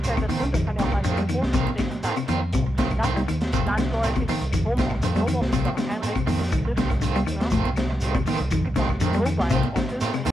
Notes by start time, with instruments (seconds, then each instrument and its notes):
Already playing: fingered electric bass C2
0.03 clean electric guitar D#3 A3 C4 F4, closed hi-hat, shekere
0.17 fingered electric bass D#2, clean electric guitar C3, muted clean electric guitar stroke, kick, closed hi-hat, claves
0.29 clean electric guitar D#3 A3 C4 F4, open hi-hat, high conga, low conga, shekere
0.42 fingered electric bass C2, muted clean electric guitar stroke, closed hi-hat
0.54 fingered electric bass F2, clean electric guitar D#3, kick, closed hi-hat, claves, shekere
0.67 fingered electric bass C2, muted clean electric guitar stroke
0.78 clean electric guitar D3 D#3 A3 C4 F4, kick, snare, closed hi-hat, high conga, shekere
0.92 muted clean electric guitar stroke, kick, claves
1.03 fingered electric bass F2, clean electric guitar D3 D#3 A3 C4 F4, closed hi-hat, shekere
1.17 clean electric guitar G3, closed hi-hat, high conga
1.29 clean electric guitar D#3, muted clean electric guitar stroke, closed hi-hat, high conga, claves, shekere
1.42 fingered electric bass C2, muted clean electric guitar stroke, snare
1.53 clean electric guitar C3 D#3 A3 C4 F4, kick, closed hi-hat, low conga, shekere
1.67 high conga
1.78 clean electric guitar D3, muted clean electric guitar stroke, kick, snare, closed hi-hat, claves, shekere
1.91 muted clean electric guitar stroke, closed hi-hat, high conga
2.03 clean electric guitar D#3 A3 C4 F4, closed hi-hat, high conga, shekere
2.16 clean electric guitar C3, muted clean electric guitar stroke, closed hi-hat, claves
2.28 fingered electric bass F2, clean electric guitar D#3 C4 F4, muted clean electric guitar stroke, closed hi-hat, high conga, low conga, shekere
2.42 muted clean electric guitar stroke
2.53 fingered electric bass C2, clean electric guitar C3, kick, closed hi-hat, claves, shekere
2.67 muted clean electric guitar stroke
2.78 clean electric guitar D3 D#3 A3 C4 F4, kick, snare, closed hi-hat, high conga, shekere
2.91 muted clean electric guitar stroke, kick, closed hi-hat, claves
3.03 clean electric guitar D3 D#3 A3 C4 F4, closed hi-hat, shekere
3.16 clean electric guitar G3, closed hi-hat, high conga
3.28 fingered electric bass D#2, clean electric guitar D#3, muted clean electric guitar stroke, closed hi-hat, claves, shekere
3.41 muted clean electric guitar stroke, snare, closed hi-hat
3.52 fingered electric bass F1, clean electric guitar C3 D#3 A3 C4 F4, kick, closed hi-hat, low conga, shekere
3.66 fingered electric bass C2, high conga
3.78 clean electric guitar D3, muted clean electric guitar stroke, snare, closed hi-hat, claves, shekere
3.91 muted clean electric guitar stroke, snare
4.03 clean electric guitar D#3 A3 C4 F4, snare, closed hi-hat, shekere
4.16 fingered electric bass D#2, clean electric guitar C3, muted clean electric guitar stroke, kick, closed hi-hat, claves
4.28 clean electric guitar D#3 A3 C4 F4, open hi-hat, high conga, low conga, shekere
4.41 fingered electric bass C2, muted clean electric guitar stroke, closed hi-hat
4.53 fingered electric bass F2, clean electric guitar D#3, kick, closed hi-hat, claves, shekere
4.66 fingered electric bass C2, muted clean electric guitar stroke
4.77 clean electric guitar D3 D#3 A3 C4 F4, kick, snare, closed hi-hat, high conga, shekere
4.90 muted clean electric guitar stroke, kick, claves
5.02 fingered electric bass F2, clean electric guitar D3 D#3 A3 C4 F4, closed hi-hat, shekere
5.15 clean electric guitar G3, closed hi-hat, high conga
5.27 clean electric guitar D#3, muted clean electric guitar stroke, closed hi-hat, high conga, low conga, claves, shekere
5.40 fingered electric bass C2, muted clean electric guitar stroke, snare
5.52 clean electric guitar C3 D#3 A3 C4 F4, kick, closed hi-hat, low conga, shekere
5.65 high conga
5.77 clean electric guitar D3, muted clean electric guitar stroke, snare, closed hi-hat, claves, shekere
5.90 muted clean electric guitar stroke, closed hi-hat, high conga
6.02 clean electric guitar D#3 A3 C4 F4, closed hi-hat, high conga, shekere
6.15 clean electric guitar C3, muted clean electric guitar stroke, kick, closed hi-hat, claves
6.26 fingered electric bass F2, clean electric guitar D#3 A3 C4 F4, open hi-hat, high conga, low conga, shekere
6.40 muted clean electric guitar stroke, snare
6.52 fingered electric bass C2, clean electric guitar D#3, kick, closed hi-hat, claves, shekere
6.65 muted clean electric guitar stroke
6.77 clean electric guitar D3 D#3 A3 C4 F4, kick, snare, closed hi-hat, high conga, shekere
6.90 muted clean electric guitar stroke, kick, closed hi-hat, claves
7.01 clean electric guitar D3 D#3 A3 C4 F4, closed hi-hat, shekere
7.15 clean electric guitar G3, closed hi-hat, high conga
7.26 fingered electric bass D#2, clean electric guitar D#3, muted clean electric guitar stroke, closed hi-hat, low conga, claves, shekere
7.40 muted clean electric guitar stroke, snare, closed hi-hat
7.50 fingered electric bass F1, clean electric guitar A2 D#3 A3 C4 F4, kick, closed hi-hat, low conga, shekere
7.64 fingered electric bass C2, high conga
7.76 clean electric guitar D3, muted clean electric guitar stroke, snare, closed hi-hat, claves, shekere
7.91 muted clean electric guitar stroke
8.00 clean electric guitar D#3 A3 C4 F4, closed hi-hat, shekere
8.15 fingered electric bass D#2, clean electric guitar C3, muted clean electric guitar stroke, kick, closed hi-hat, claves
8.26 clean electric guitar D#3 A3 C4 F4, open hi-hat, high conga, low conga, shekere
8.39 fingered electric bass C2, muted clean electric guitar stroke, closed hi-hat
8.51 fingered electric bass F2, clean electric guitar D#3, kick, closed hi-hat, claves, shekere
8.64 fingered electric bass C2, muted clean electric guitar stroke
8.75 clean electric guitar D3 D#3 A3 C4 F4, kick, snare, closed hi-hat, high conga, shekere
8.89 muted clean electric guitar stroke, kick, claves
9.00 fingered electric bass F2, clean electric guitar D3 D#3 A3 C4, muted clean electric guitar stroke, closed hi-hat, shekere
9.13 clean electric guitar G3, closed hi-hat, high conga
9.25 clean electric guitar D#3, muted clean electric guitar stroke, closed hi-hat, claves, shekere
9.39 fingered electric bass C2, muted clean electric guitar stroke, snare
9.50 clean electric guitar C3 D#3 A3 C4 F4, kick, closed hi-hat, low conga, shekere
9.63 high conga
9.76 clean electric guitar D3, muted clean electric guitar stroke, kick, snare, closed hi-hat, claves, shekere
9.89 muted clean electric guitar stroke, closed hi-hat
10.00 clean electric guitar D#3 A3 C4 F4, snare, closed hi-hat, high conga, shekere
10.13 clean electric guitar C3, muted clean electric guitar stroke, closed hi-hat, claves
10.25 fingered electric bass F2, clean electric guitar D#3 A3 C4 F4, closed hi-hat, high conga, low conga, shekere